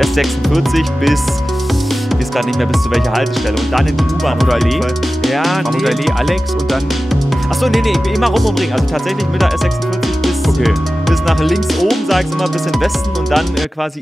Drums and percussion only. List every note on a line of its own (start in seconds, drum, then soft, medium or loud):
0.03 kick medium
0.03 snare loud
0.03 closed hi-hat medium
0.14 closed hi-hat medium
0.24 snare loud
0.24 closed hi-hat medium
0.44 kick medium
0.44 closed hi-hat medium
0.55 closed hi-hat medium
0.66 kick medium
0.66 closed hi-hat soft
0.76 closed hi-hat medium
0.87 closed hi-hat medium
1.07 kick loud
1.07 closed hi-hat medium
1.17 closed hi-hat medium
1.28 kick medium
1.28 closed hi-hat medium
1.38 closed hi-hat medium
1.49 closed hi-hat medium
1.60 closed hi-hat medium
1.70 kick medium
1.70 open hi-hat medium
1.80 closed hi-hat medium
1.91 snare loud
1.91 closed hi-hat medium
2.11 kick medium
2.11 closed hi-hat medium
2.21 closed hi-hat medium
2.32 closed hi-hat soft
2.43 closed hi-hat medium
2.53 closed hi-hat medium
2.74 kick loud
2.74 closed hi-hat medium
2.84 closed hi-hat medium
2.94 kick medium
2.94 closed hi-hat medium
3.04 closed hi-hat medium
3.15 closed hi-hat medium
3.26 closed hi-hat medium
3.36 kick medium
3.36 snare medium
3.36 closed hi-hat medium
3.47 closed hi-hat medium
3.57 snare loud
3.57 closed hi-hat medium
3.78 kick loud
3.78 closed hi-hat medium
3.88 closed hi-hat medium
3.99 kick medium
3.99 closed hi-hat soft
4.09 closed hi-hat medium
4.20 closed hi-hat medium
4.40 kick loud
4.40 closed hi-hat medium
4.51 closed hi-hat medium
4.61 kick medium
4.61 closed hi-hat medium
4.71 closed hi-hat medium
4.82 closed hi-hat soft
4.89 closed hi-hat medium
4.96 closed hi-hat medium
5.03 snare medium
5.03 open hi-hat medium
5.13 closed hi-hat medium
5.24 snare loud
5.24 closed hi-hat medium
5.44 snare loud
5.44 closed hi-hat medium
5.55 closed hi-hat medium
5.65 closed hi-hat medium
5.72 closed hi-hat medium
5.79 closed hi-hat medium
5.86 closed hi-hat medium
5.92 closed hi-hat medium
5.97 closed hi-hat soft
6.02 closed hi-hat soft
6.07 kick loud
6.07 closed hi-hat medium
6.17 closed hi-hat medium
6.28 kick medium
6.28 closed hi-hat medium
6.38 closed hi-hat medium
6.49 closed hi-hat medium
6.60 closed hi-hat medium
6.70 kick medium
6.70 snare loud
6.70 closed hi-hat medium
6.80 closed hi-hat medium
6.90 snare loud
6.90 closed hi-hat medium
7.11 kick loud
7.11 closed hi-hat medium
7.21 closed hi-hat medium
7.32 kick medium
7.32 closed hi-hat soft
7.43 closed hi-hat medium
7.53 closed hi-hat medium
7.74 kick loud
7.74 closed hi-hat medium
7.84 closed hi-hat medium
7.94 kick medium
7.94 closed hi-hat medium
8.05 closed hi-hat medium
8.15 closed hi-hat medium
8.26 closed hi-hat medium
8.36 kick medium
8.36 open hi-hat medium
8.47 closed hi-hat medium
8.57 snare loud
8.57 closed hi-hat medium
8.78 kick medium
8.78 closed hi-hat medium
8.88 closed hi-hat medium
8.99 closed hi-hat soft
9.09 closed hi-hat medium
9.20 closed hi-hat medium
9.40 kick loud
9.40 closed hi-hat medium
9.51 closed hi-hat medium
9.61 kick medium
9.61 closed hi-hat medium
9.71 closed hi-hat medium
9.82 closed hi-hat medium
9.93 closed hi-hat medium
10.03 kick medium
10.03 snare loud
10.03 closed hi-hat medium
10.13 closed hi-hat medium
10.24 snare loud
10.24 closed hi-hat medium
10.44 kick medium
10.44 closed hi-hat medium
10.55 closed hi-hat medium
10.65 kick loud
10.65 closed hi-hat soft
10.76 closed hi-hat medium
10.86 closed hi-hat medium
11.07 kick loud
11.07 closed hi-hat medium
11.17 closed hi-hat medium
11.28 kick medium
11.28 closed hi-hat medium
11.38 closed hi-hat medium
11.49 closed hi-hat soft
11.56 closed hi-hat medium
11.63 closed hi-hat medium
11.70 snare medium
11.70 open hi-hat medium
11.80 closed hi-hat medium
11.90 snare loud
11.90 closed hi-hat medium
12.11 kick loud
12.11 snare loud
12.11 closed hi-hat medium
12.21 closed hi-hat medium
12.32 closed hi-hat medium
12.39 closed hi-hat medium
12.46 closed hi-hat medium
12.53 closed hi-hat medium
12.58 closed hi-hat medium
12.63 closed hi-hat soft
12.68 closed hi-hat soft
12.74 kick loud
12.74 closed hi-hat medium
12.84 closed hi-hat medium
12.94 kick medium
12.94 closed hi-hat medium
13.04 closed hi-hat medium
13.15 closed hi-hat medium
13.26 closed hi-hat medium
13.36 kick medium
13.36 snare loud
13.36 closed hi-hat medium
13.47 closed hi-hat medium
13.57 snare loud
13.57 closed hi-hat medium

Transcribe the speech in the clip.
S46 bis, ich weiß gerade nicht mehr, bis zu welcher Haltestelle. Und dann in die U-Bahn Frankfurter Allee? Fall. Ja, Frankfurter nee. Allee, Alex und dann Ach so, nee, nee, ich bin immer rum um Ring. Also tatsächlich mit der S46 bis, Okay. bis nach links oben, sag ich immer, bis in den Westen und dann äh, quasi